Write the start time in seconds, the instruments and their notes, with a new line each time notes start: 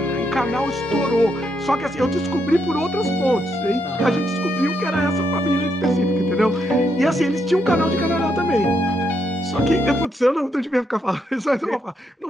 Already playing: grand piano C#2 F3 C#4 G#4, cello G#3, violin F4 C#5
0.38 violin A#4
0.90 grand piano F3 C#4 G#4, cello G#3
1.42 violin G#4
1.98 grand piano F#2, violin C#5
2.55 violin F#5
3.03 grand piano F#3 C#4 A#4, cello A#3, violin C#4
3.52 violin F5
3.99 grand piano F#3 C#4 A#4, cello A#3, violin C#4 D#5
4.94 grand piano F#2, violin D5
5.83 grand piano F#3 D4 B4, cello B3, violin D4 B4
6.70 grand piano F#3 D4 B4, cello B3, violin D4
7.66 grand piano F2 G#3 C#4 B4, cello B3, violin C#4 C#5
8.18 violin G#5
8.64 grand piano F#2 A#3 C#4 A#4, cello A#3, violin C#4
9.10 violin F#5
9.57 grand piano C#2 B3 D#4 A#4, cello A#3, violin C#4 F5